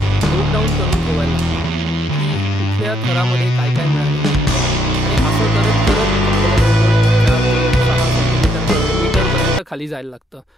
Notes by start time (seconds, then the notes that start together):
Already playing: G1
0.00 G2
0.21 D1 D2, snare, ride
0.68 ride
0.92 E1 E2, kick, ride
1.39 ride
1.64 E2
2.11 D2
2.37 G2
2.81 A2
3.07 B2
3.76 D2, high tom
4.25 snare
4.35 kick
4.47 B0 B1, kick, crash
4.94 crash
5.17 A1 A2 D4 B4, kick, crash
5.42 D4 B4
5.63 D4, crash
5.68 B4
5.87 G1 G2 F#4 A4, kick, snare, crash
6.12 F#4 A4
6.33 F#4, crash
6.38 A4
6.47 snare
6.57 A1 A2 B4, kick, crash
7.03 crash
7.27 B1 B2, kick, crash
7.73 B0 B1, kick, crash
7.98 crash
8.43 A1 A2, kick, crash
8.67 B0 B1 A4, snare, crash
9.14 B0 B1 B4, kick, crash
9.28 snare
9.38 crash